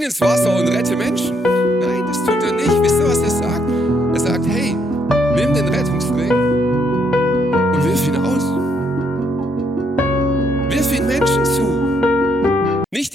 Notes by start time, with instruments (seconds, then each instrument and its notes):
0.21 felt piano B2, grand piano D5
0.42 felt piano F#3
0.63 felt piano B3
0.84 felt piano D4
1.03 felt piano B3
1.24 felt piano F#4
1.45 felt piano F#3, grand piano B4
1.64 felt piano F#4
1.85 felt piano B3
2.05 felt piano D4
2.25 felt piano B3, grand piano A4
2.44 felt piano F#4
2.66 felt piano E2, grand piano G#4
2.86 felt piano B2
3.07 felt piano E3
3.27 felt piano G#3
3.47 felt piano E3
3.67 felt piano B3
3.88 felt piano B2
4.09 felt piano E4
4.28 felt piano E3
4.48 felt piano G#3
4.69 felt piano E3
4.90 felt piano B3
5.09 felt piano D2, grand piano D5
5.30 felt piano B2
5.49 felt piano D3
5.69 felt piano F#3
5.89 felt piano D3
6.09 felt piano B3
6.30 felt piano B2, grand piano B4
6.51 felt piano F#4
6.71 felt piano D3
6.92 felt piano F#3
7.13 felt piano D3, grand piano B4
7.33 felt piano B3
7.53 felt piano F#2, grand piano A#4
7.74 felt piano C#3
7.95 felt piano A#3
8.15 felt piano C#4
8.36 felt piano A#3
8.57 felt piano F#4
8.78 felt piano C#3
8.97 felt piano F#4
9.18 felt piano A#3
9.39 felt piano C#4
9.57 felt piano A#3
9.77 felt piano F#4
9.98 felt piano C#2, grand piano C#5
10.18 felt piano C#3
10.38 felt piano A#3
10.59 felt piano C#4
10.79 felt piano A#3
10.99 felt piano F#4
11.20 felt piano C#3, grand piano A#4
11.41 felt piano F#4
11.62 felt piano A#3
11.81 felt piano C#4
12.01 felt piano A#3, grand piano A#4
12.21 felt piano F#4
12.42 felt piano G2, grand piano G4
12.62 felt piano E3